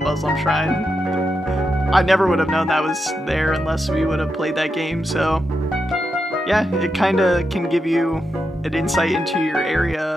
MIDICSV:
0, 0, Header, 1, 4, 480
1, 0, Start_track
1, 0, Key_signature, 6, "major"
1, 0, Tempo, 403769
1, 1034, Time_signature, 4, 2, 24, 8
1, 11812, End_track
2, 0, Start_track
2, 0, Title_t, "Steel pan"
2, 0, Program_c, 0, 114
2, 0, Note_on_c, 0, 83, 108
2, 285, Note_off_c, 0, 83, 0
2, 335, Note_on_c, 0, 82, 95
2, 439, Note_off_c, 0, 82, 0
2, 563, Note_on_c, 0, 80, 92
2, 806, Note_off_c, 0, 80, 0
2, 811, Note_on_c, 0, 78, 85
2, 879, Note_off_c, 0, 78, 0
2, 893, Note_on_c, 0, 78, 60
2, 972, Note_off_c, 0, 78, 0
2, 992, Note_on_c, 0, 78, 65
2, 1056, Note_off_c, 0, 78, 0
2, 1071, Note_on_c, 0, 78, 55
2, 1152, Note_off_c, 0, 78, 0
2, 1166, Note_on_c, 0, 78, 62
2, 1234, Note_off_c, 0, 78, 0
2, 1249, Note_on_c, 0, 78, 53
2, 1317, Note_off_c, 0, 78, 0
2, 1331, Note_on_c, 0, 78, 58
2, 1414, Note_off_c, 0, 78, 0
2, 1437, Note_on_c, 0, 78, 53
2, 1498, Note_off_c, 0, 78, 0
2, 1512, Note_on_c, 0, 78, 60
2, 1593, Note_off_c, 0, 78, 0
2, 1608, Note_on_c, 0, 78, 46
2, 1680, Note_off_c, 0, 78, 0
2, 1695, Note_on_c, 0, 78, 56
2, 1759, Note_off_c, 0, 78, 0
2, 1773, Note_on_c, 0, 78, 48
2, 1857, Note_off_c, 0, 78, 0
2, 1873, Note_on_c, 0, 78, 59
2, 1943, Note_off_c, 0, 78, 0
2, 1957, Note_on_c, 0, 78, 50
2, 2035, Note_off_c, 0, 78, 0
2, 2052, Note_on_c, 0, 78, 57
2, 2125, Note_off_c, 0, 78, 0
2, 2139, Note_on_c, 0, 78, 56
2, 2214, Note_off_c, 0, 78, 0
2, 2237, Note_on_c, 0, 78, 66
2, 2310, Note_off_c, 0, 78, 0
2, 2955, Note_on_c, 0, 82, 85
2, 3062, Note_off_c, 0, 82, 0
2, 3184, Note_on_c, 0, 80, 84
2, 3410, Note_off_c, 0, 80, 0
2, 3426, Note_on_c, 0, 80, 80
2, 3642, Note_on_c, 0, 78, 81
2, 3675, Note_off_c, 0, 80, 0
2, 4101, Note_off_c, 0, 78, 0
2, 4133, Note_on_c, 0, 75, 78
2, 4621, Note_on_c, 0, 74, 64
2, 4636, Note_off_c, 0, 75, 0
2, 4710, Note_off_c, 0, 74, 0
2, 4728, Note_on_c, 0, 74, 47
2, 4807, Note_off_c, 0, 74, 0
2, 4827, Note_on_c, 0, 74, 47
2, 4893, Note_off_c, 0, 74, 0
2, 4907, Note_on_c, 0, 74, 43
2, 4988, Note_off_c, 0, 74, 0
2, 5022, Note_on_c, 0, 74, 44
2, 5087, Note_off_c, 0, 74, 0
2, 5104, Note_on_c, 0, 74, 40
2, 5170, Note_off_c, 0, 74, 0
2, 5184, Note_on_c, 0, 74, 47
2, 5259, Note_off_c, 0, 74, 0
2, 5291, Note_on_c, 0, 74, 40
2, 5354, Note_off_c, 0, 74, 0
2, 5374, Note_on_c, 0, 74, 50
2, 5436, Note_off_c, 0, 74, 0
2, 5450, Note_on_c, 0, 74, 47
2, 5524, Note_off_c, 0, 74, 0
2, 6796, Note_on_c, 0, 78, 96
2, 7018, Note_off_c, 0, 78, 0
2, 7029, Note_on_c, 0, 77, 87
2, 7138, Note_off_c, 0, 77, 0
2, 7290, Note_on_c, 0, 77, 82
2, 7529, Note_off_c, 0, 77, 0
2, 7529, Note_on_c, 0, 75, 84
2, 7995, Note_on_c, 0, 71, 79
2, 8016, Note_off_c, 0, 75, 0
2, 8441, Note_off_c, 0, 71, 0
2, 8483, Note_on_c, 0, 70, 74
2, 9392, Note_off_c, 0, 70, 0
2, 10629, Note_on_c, 0, 82, 94
2, 10868, Note_on_c, 0, 80, 84
2, 10881, Note_off_c, 0, 82, 0
2, 11085, Note_off_c, 0, 80, 0
2, 11099, Note_on_c, 0, 80, 84
2, 11351, Note_on_c, 0, 78, 81
2, 11356, Note_off_c, 0, 80, 0
2, 11802, Note_off_c, 0, 78, 0
2, 11812, End_track
3, 0, Start_track
3, 0, Title_t, "Steel pan"
3, 0, Program_c, 1, 114
3, 0, Note_on_c, 1, 61, 82
3, 0, Note_on_c, 1, 65, 68
3, 0, Note_on_c, 1, 68, 86
3, 172, Note_off_c, 1, 61, 0
3, 175, Note_off_c, 1, 65, 0
3, 182, Note_off_c, 1, 68, 0
3, 301, Note_on_c, 1, 61, 69
3, 311, Note_on_c, 1, 65, 69
3, 319, Note_on_c, 1, 68, 78
3, 598, Note_off_c, 1, 61, 0
3, 602, Note_off_c, 1, 65, 0
3, 607, Note_off_c, 1, 68, 0
3, 772, Note_on_c, 1, 61, 69
3, 778, Note_on_c, 1, 65, 67
3, 790, Note_on_c, 1, 68, 81
3, 1023, Note_off_c, 1, 61, 0
3, 1026, Note_off_c, 1, 65, 0
3, 1032, Note_off_c, 1, 68, 0
3, 1249, Note_on_c, 1, 61, 75
3, 1257, Note_on_c, 1, 66, 68
3, 1267, Note_on_c, 1, 70, 84
3, 1335, Note_off_c, 1, 61, 0
3, 1340, Note_off_c, 1, 66, 0
3, 1344, Note_off_c, 1, 70, 0
3, 1374, Note_on_c, 1, 61, 79
3, 1386, Note_on_c, 1, 66, 70
3, 1394, Note_on_c, 1, 70, 86
3, 1600, Note_off_c, 1, 61, 0
3, 1607, Note_off_c, 1, 66, 0
3, 1610, Note_off_c, 1, 70, 0
3, 1734, Note_on_c, 1, 61, 78
3, 1749, Note_on_c, 1, 66, 67
3, 1751, Note_on_c, 1, 70, 83
3, 1818, Note_off_c, 1, 61, 0
3, 1825, Note_off_c, 1, 66, 0
3, 1826, Note_off_c, 1, 70, 0
3, 1860, Note_on_c, 1, 61, 74
3, 1872, Note_on_c, 1, 66, 68
3, 1882, Note_on_c, 1, 68, 81
3, 2083, Note_off_c, 1, 61, 0
3, 2089, Note_off_c, 1, 66, 0
3, 2094, Note_off_c, 1, 68, 0
3, 2210, Note_on_c, 1, 61, 72
3, 2221, Note_on_c, 1, 66, 66
3, 2231, Note_on_c, 1, 70, 79
3, 2510, Note_off_c, 1, 61, 0
3, 2515, Note_off_c, 1, 66, 0
3, 2520, Note_off_c, 1, 70, 0
3, 2697, Note_on_c, 1, 61, 80
3, 2699, Note_on_c, 1, 66, 77
3, 2712, Note_on_c, 1, 68, 90
3, 2943, Note_off_c, 1, 61, 0
3, 2945, Note_off_c, 1, 66, 0
3, 2951, Note_off_c, 1, 68, 0
3, 3181, Note_on_c, 1, 61, 61
3, 3192, Note_on_c, 1, 66, 58
3, 3197, Note_on_c, 1, 70, 69
3, 3260, Note_off_c, 1, 61, 0
3, 3265, Note_off_c, 1, 66, 0
3, 3268, Note_off_c, 1, 70, 0
3, 3291, Note_on_c, 1, 61, 61
3, 3296, Note_on_c, 1, 66, 56
3, 3305, Note_on_c, 1, 70, 71
3, 3518, Note_off_c, 1, 61, 0
3, 3520, Note_off_c, 1, 66, 0
3, 3525, Note_off_c, 1, 70, 0
3, 3658, Note_on_c, 1, 61, 61
3, 3669, Note_on_c, 1, 66, 58
3, 3673, Note_on_c, 1, 70, 71
3, 3954, Note_off_c, 1, 61, 0
3, 3959, Note_off_c, 1, 66, 0
3, 3961, Note_off_c, 1, 70, 0
3, 4122, Note_on_c, 1, 61, 64
3, 4132, Note_on_c, 1, 66, 56
3, 4139, Note_on_c, 1, 70, 69
3, 4426, Note_off_c, 1, 61, 0
3, 4431, Note_off_c, 1, 66, 0
3, 4434, Note_off_c, 1, 70, 0
3, 4607, Note_on_c, 1, 61, 60
3, 4616, Note_on_c, 1, 66, 58
3, 4624, Note_on_c, 1, 73, 66
3, 4693, Note_off_c, 1, 61, 0
3, 4698, Note_off_c, 1, 66, 0
3, 4702, Note_off_c, 1, 73, 0
3, 4743, Note_on_c, 1, 61, 66
3, 4753, Note_on_c, 1, 66, 61
3, 4767, Note_on_c, 1, 70, 75
3, 4865, Note_off_c, 1, 61, 0
3, 4870, Note_off_c, 1, 66, 0
3, 4876, Note_off_c, 1, 70, 0
3, 5091, Note_on_c, 1, 62, 63
3, 5109, Note_on_c, 1, 66, 59
3, 5110, Note_on_c, 1, 69, 68
3, 5175, Note_off_c, 1, 62, 0
3, 5184, Note_off_c, 1, 66, 0
3, 5185, Note_off_c, 1, 69, 0
3, 5225, Note_on_c, 1, 62, 63
3, 5233, Note_on_c, 1, 66, 59
3, 5246, Note_on_c, 1, 69, 74
3, 5445, Note_off_c, 1, 62, 0
3, 5449, Note_off_c, 1, 66, 0
3, 5456, Note_off_c, 1, 69, 0
3, 5571, Note_on_c, 1, 62, 61
3, 5582, Note_on_c, 1, 66, 58
3, 5591, Note_on_c, 1, 68, 74
3, 5871, Note_off_c, 1, 62, 0
3, 5876, Note_off_c, 1, 66, 0
3, 5881, Note_off_c, 1, 68, 0
3, 6050, Note_on_c, 1, 62, 76
3, 6064, Note_on_c, 1, 66, 68
3, 6073, Note_on_c, 1, 69, 82
3, 6351, Note_off_c, 1, 62, 0
3, 6358, Note_off_c, 1, 66, 0
3, 6362, Note_off_c, 1, 69, 0
3, 6534, Note_on_c, 1, 62, 74
3, 6548, Note_on_c, 1, 66, 66
3, 6558, Note_on_c, 1, 69, 78
3, 6618, Note_off_c, 1, 62, 0
3, 6624, Note_off_c, 1, 66, 0
3, 6629, Note_off_c, 1, 69, 0
3, 6664, Note_on_c, 1, 62, 68
3, 6680, Note_on_c, 1, 66, 61
3, 6692, Note_on_c, 1, 69, 72
3, 6786, Note_off_c, 1, 62, 0
3, 6794, Note_off_c, 1, 66, 0
3, 6800, Note_off_c, 1, 69, 0
3, 7021, Note_on_c, 1, 63, 62
3, 7031, Note_on_c, 1, 66, 57
3, 7040, Note_on_c, 1, 71, 67
3, 7101, Note_off_c, 1, 63, 0
3, 7106, Note_off_c, 1, 66, 0
3, 7110, Note_off_c, 1, 71, 0
3, 7158, Note_on_c, 1, 63, 63
3, 7158, Note_on_c, 1, 66, 61
3, 7177, Note_on_c, 1, 71, 72
3, 7372, Note_off_c, 1, 63, 0
3, 7373, Note_off_c, 1, 66, 0
3, 7382, Note_off_c, 1, 71, 0
3, 7493, Note_on_c, 1, 63, 67
3, 7509, Note_on_c, 1, 66, 61
3, 7512, Note_on_c, 1, 71, 77
3, 7793, Note_off_c, 1, 63, 0
3, 7801, Note_off_c, 1, 66, 0
3, 7803, Note_off_c, 1, 71, 0
3, 7995, Note_on_c, 1, 63, 63
3, 8001, Note_on_c, 1, 66, 59
3, 8011, Note_on_c, 1, 71, 73
3, 8284, Note_off_c, 1, 63, 0
3, 8287, Note_off_c, 1, 66, 0
3, 8292, Note_off_c, 1, 71, 0
3, 8457, Note_on_c, 1, 63, 61
3, 8471, Note_on_c, 1, 66, 57
3, 8481, Note_on_c, 1, 71, 71
3, 8540, Note_off_c, 1, 63, 0
3, 8547, Note_off_c, 1, 66, 0
3, 8552, Note_off_c, 1, 71, 0
3, 8588, Note_on_c, 1, 63, 68
3, 8599, Note_on_c, 1, 66, 60
3, 8607, Note_on_c, 1, 71, 78
3, 8709, Note_off_c, 1, 63, 0
3, 8715, Note_off_c, 1, 66, 0
3, 8719, Note_off_c, 1, 71, 0
3, 8940, Note_on_c, 1, 61, 62
3, 8956, Note_on_c, 1, 65, 61
3, 8963, Note_on_c, 1, 68, 72
3, 9022, Note_off_c, 1, 61, 0
3, 9030, Note_off_c, 1, 65, 0
3, 9033, Note_off_c, 1, 68, 0
3, 9065, Note_on_c, 1, 61, 82
3, 9069, Note_on_c, 1, 65, 70
3, 9083, Note_on_c, 1, 70, 82
3, 9287, Note_off_c, 1, 61, 0
3, 9289, Note_off_c, 1, 65, 0
3, 9296, Note_off_c, 1, 70, 0
3, 9426, Note_on_c, 1, 61, 75
3, 9437, Note_on_c, 1, 65, 69
3, 9444, Note_on_c, 1, 68, 88
3, 9721, Note_off_c, 1, 61, 0
3, 9726, Note_off_c, 1, 65, 0
3, 9730, Note_off_c, 1, 68, 0
3, 9909, Note_on_c, 1, 61, 72
3, 9913, Note_on_c, 1, 65, 66
3, 9930, Note_on_c, 1, 71, 83
3, 10203, Note_off_c, 1, 61, 0
3, 10204, Note_off_c, 1, 65, 0
3, 10213, Note_off_c, 1, 71, 0
3, 10375, Note_on_c, 1, 61, 74
3, 10385, Note_on_c, 1, 65, 65
3, 10394, Note_on_c, 1, 68, 75
3, 10460, Note_off_c, 1, 61, 0
3, 10465, Note_off_c, 1, 65, 0
3, 10470, Note_off_c, 1, 68, 0
3, 10506, Note_on_c, 1, 61, 66
3, 10514, Note_on_c, 1, 65, 60
3, 10531, Note_on_c, 1, 68, 77
3, 10630, Note_off_c, 1, 61, 0
3, 10634, Note_off_c, 1, 65, 0
3, 10642, Note_off_c, 1, 68, 0
3, 10864, Note_on_c, 1, 61, 64
3, 10877, Note_on_c, 1, 66, 61
3, 10885, Note_on_c, 1, 70, 69
3, 10945, Note_off_c, 1, 61, 0
3, 10952, Note_off_c, 1, 66, 0
3, 10956, Note_off_c, 1, 70, 0
3, 10987, Note_on_c, 1, 61, 68
3, 10995, Note_on_c, 1, 66, 60
3, 11007, Note_on_c, 1, 70, 71
3, 11210, Note_off_c, 1, 61, 0
3, 11214, Note_off_c, 1, 66, 0
3, 11220, Note_off_c, 1, 70, 0
3, 11348, Note_on_c, 1, 61, 65
3, 11353, Note_on_c, 1, 66, 62
3, 11368, Note_on_c, 1, 70, 72
3, 11643, Note_off_c, 1, 61, 0
3, 11646, Note_off_c, 1, 66, 0
3, 11653, Note_off_c, 1, 70, 0
3, 11812, End_track
4, 0, Start_track
4, 0, Title_t, "Fingered electric bass"
4, 0, Program_c, 2, 33
4, 75, Note_on_c, 2, 32, 100
4, 908, Note_off_c, 2, 32, 0
4, 1025, Note_on_c, 2, 42, 94
4, 1653, Note_off_c, 2, 42, 0
4, 1744, Note_on_c, 2, 37, 81
4, 1956, Note_off_c, 2, 37, 0
4, 1990, Note_on_c, 2, 37, 99
4, 2407, Note_off_c, 2, 37, 0
4, 2456, Note_on_c, 2, 44, 82
4, 2678, Note_off_c, 2, 44, 0
4, 2704, Note_on_c, 2, 42, 84
4, 2923, Note_off_c, 2, 42, 0
4, 2939, Note_on_c, 2, 42, 78
4, 3152, Note_off_c, 2, 42, 0
4, 3912, Note_on_c, 2, 37, 82
4, 4329, Note_off_c, 2, 37, 0
4, 4382, Note_on_c, 2, 37, 80
4, 4803, Note_off_c, 2, 37, 0
4, 4871, Note_on_c, 2, 38, 83
4, 5080, Note_off_c, 2, 38, 0
4, 5841, Note_on_c, 2, 33, 83
4, 6255, Note_off_c, 2, 33, 0
4, 6311, Note_on_c, 2, 37, 82
4, 6729, Note_off_c, 2, 37, 0
4, 6789, Note_on_c, 2, 35, 85
4, 6999, Note_off_c, 2, 35, 0
4, 7753, Note_on_c, 2, 42, 84
4, 8171, Note_off_c, 2, 42, 0
4, 8233, Note_on_c, 2, 42, 86
4, 8651, Note_off_c, 2, 42, 0
4, 8711, Note_on_c, 2, 37, 81
4, 8922, Note_off_c, 2, 37, 0
4, 9661, Note_on_c, 2, 32, 80
4, 10085, Note_off_c, 2, 32, 0
4, 10147, Note_on_c, 2, 32, 81
4, 10569, Note_off_c, 2, 32, 0
4, 10624, Note_on_c, 2, 42, 85
4, 10839, Note_off_c, 2, 42, 0
4, 11589, Note_on_c, 2, 37, 82
4, 11812, Note_off_c, 2, 37, 0
4, 11812, End_track
0, 0, End_of_file